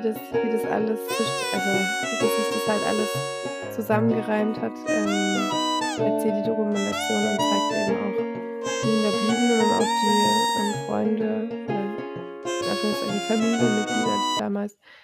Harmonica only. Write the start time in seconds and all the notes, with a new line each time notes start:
1.08 C#5
1.44 B4
1.57 F#5
2.04 E5
2.23 C#5
2.51 C#5
4.86 D#5
5.06 F#5
5.41 E5
5.52 B5
5.82 A5
6.74 E5
6.92 F#5
7.39 B5
7.70 A5
8.64 C5
8.84 C#5
9.31 F#5
9.62 A#5
9.80 A#5
10.72 G#5
12.46 C5
12.62 C#5
13.11 F5
13.40 E5
13.56 F#5
13.87 F#5
14.05 B5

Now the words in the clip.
das, wie das alles, also wie sich das halt alles zusammengereimt hat, ähm, erzählt die Dokumentation und zeigt eben auch die Hinterbliebenen und auch die ähm, Freunde oder in Anführungszeichen Familienmitglieder, die damals